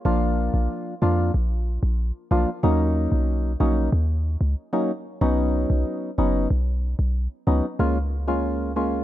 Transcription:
0.05 0.50 A#1 loud
0.05 0.94 F3 loud
0.05 0.94 A#3 medium
0.05 0.94 D4 medium
0.05 0.94 F4 loud
0.54 0.68 A#1 medium
1.02 1.31 F2 loud
1.02 1.32 F3 medium
1.02 1.32 A#3 medium
1.02 1.32 D4 medium
1.02 1.32 F4 medium
1.34 1.79 A#1 loud
1.83 2.12 A#1 loud
2.31 2.46 B1 medium
2.31 2.50 F3 medium
2.31 2.50 A#3 medium
2.31 2.50 D4 medium
2.31 2.50 F4 medium
2.63 3.08 D#2 loud
2.63 3.52 F#3 loud
2.63 3.52 A#3 medium
2.63 3.52 C#4 medium
2.63 3.53 D#4 loud
3.12 3.56 B1 loud
3.60 3.89 A#1 medium
3.60 3.90 F#3 medium
3.60 3.90 A#3 medium
3.60 3.90 C#4 medium
3.60 3.90 D#4 medium
3.92 4.37 D#2 loud
4.41 4.55 C#2 medium
4.73 4.91 F#3 medium
4.73 4.91 A#3 medium
4.73 4.92 C#4 medium
4.73 4.92 D#4 medium
5.21 5.66 B1 loud
5.21 6.10 F#3 loud
5.21 6.10 B3 medium
5.21 6.11 C#4 medium
5.21 6.11 D#4 loud
5.70 5.84 B1 loud
6.18 6.47 F#1 loud
6.18 6.48 F#3 medium
6.18 6.48 B3 medium
6.18 6.48 C#4 medium
6.18 6.48 D#4 medium
6.50 6.95 B1 loud
6.99 7.28 B1 medium
7.47 7.62 C#2 loud
7.47 7.66 F#3 medium
7.47 7.66 B3 medium
7.47 7.66 C#4 medium
7.47 7.66 D#4 medium
7.79 9.04 C#2 medium
7.79 7.98 G#3 medium
7.79 7.98 A#3 medium
7.79 7.98 C#4 medium
7.79 7.98 F4 loud
8.28 8.72 G#3 medium
8.28 8.72 A#3 medium
8.28 8.72 C#4 medium
8.28 8.72 F4 medium
8.76 9.04 G#3 medium
8.76 9.04 A#3 medium
8.76 9.04 C#4 medium
8.76 9.04 F4 medium

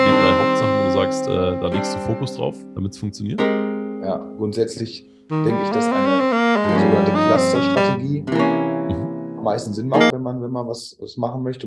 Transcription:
0.00 2.58 C4 medium
0.06 3.37 D#3 soft
0.06 1.71 G3 soft
0.06 1.73 C4 soft
0.12 1.74 D4 soft
1.72 3.38 G3 soft
1.72 3.37 C4 soft
1.72 3.39 D4 soft
3.38 6.67 G#3 soft
3.38 6.67 C4 soft
3.38 6.67 G4 soft
3.38 6.68 A#4 soft
5.31 5.50 D#3 medium
5.49 5.73 G3 medium
5.72 5.93 A#3 medium
5.92 6.08 C4 medium
6.06 6.21 C#4 medium
6.20 6.33 C4 medium
6.32 6.58 A#3 medium
6.56 6.80 G#3 medium
6.64 8.29 G2 soft
6.69 8.31 F3 soft
6.69 8.33 A#3 soft
6.75 7.17 G3 medium
6.75 8.34 C#4 soft
7.15 7.38 D#4 medium
7.36 7.56 C4 medium
7.55 7.76 C#4 medium
7.76 7.93 G3 medium
8.27 9.91 C3 soft
8.32 9.93 E3 medium
8.32 9.93 A#3 medium
8.39 9.95 C#4 medium
9.94 10.10 F3 soft
9.94 10.10 A#3 soft
9.94 10.10 D#4 soft
9.94 10.10 G#4 soft
10.00 10.10 A#3 medium

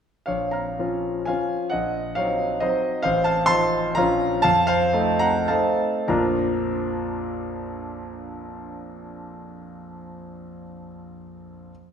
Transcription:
0.26 0.78 A#1 soft
0.26 0.52 C#5 medium
0.26 0.52 F5 medium
0.51 1.24 F5 soft
0.51 1.27 A#5 medium
0.79 1.24 F3 soft
0.79 1.24 C#4 soft
0.79 1.24 F4 soft
1.25 1.68 F3 soft
1.25 1.69 C#4 soft
1.25 1.69 F4 soft
1.25 1.69 F5 medium
1.25 1.71 G#5 medium
1.70 2.16 A#1 soft
1.70 2.14 D#5 medium
1.70 2.16 F#5 medium
2.15 2.59 F#3 soft
2.15 2.59 C4 soft
2.15 2.59 D#4 soft
2.15 2.59 C#5 medium
2.15 2.62 F5 medium
2.60 3.01 F#3 soft
2.60 3.01 C4 soft
2.60 3.01 D#4 soft
2.60 3.01 C5 medium
2.60 3.04 D#5 medium
3.03 3.48 A1 medium
3.03 3.24 C5 medium
3.03 3.24 F5 medium
3.24 3.47 F5 medium
3.24 3.46 A5 medium
3.46 3.92 F3 medium
3.46 3.92 C4 soft
3.46 3.93 D#4 soft
3.46 3.92 A5 medium
3.46 3.95 C6 loud
3.95 4.42 A#1 medium
3.95 4.40 F3 medium
3.95 4.40 C#4 medium
3.95 4.41 F4 soft
3.95 4.40 F5 medium
3.95 4.43 A#5 loud
4.42 4.93 F2 medium
4.42 4.65 F5 medium
4.42 4.67 A5 loud
4.67 5.19 C5 medium
4.67 5.22 F5 medium
4.93 5.46 A3 medium
4.93 5.46 C4 soft
4.93 5.46 D#4 medium
5.19 5.48 F#5 medium
5.19 5.49 A#5 loud
5.48 6.06 A3 soft
5.48 6.06 C4 soft
5.48 6.06 D#4 medium
5.48 6.05 F5 medium
5.48 6.09 A5 medium
6.08 10.60 A#1 medium
6.08 10.61 F2 medium
6.08 10.61 F3 medium
6.08 10.62 A#3 medium
6.08 10.62 D4 medium
6.08 10.62 F4 medium
6.08 10.61 A#5 medium

